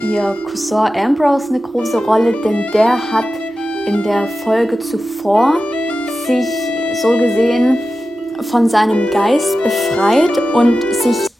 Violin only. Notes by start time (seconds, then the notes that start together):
Already playing: F5
1.79 D5
1.98 C5
2.15 B4
2.33 D5
2.51 E5
2.68 F5
2.86 G5
3.22 E5
3.39 E5
3.57 G5
3.94 F5
4.12 E5
5.35 B4
5.55 D5
5.72 E5
5.89 F5
6.07 D5
6.25 E5
8.90 B4
9.19 E5
9.26 D5
9.60 E5
9.94 F5
10.29 D5
10.65 B4
11.00 A4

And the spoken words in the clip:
ihr Cousin Ambrose eine große Rolle, denn der hat in der Folge zuvor sich so gesehen von seinem Geist befreit und sich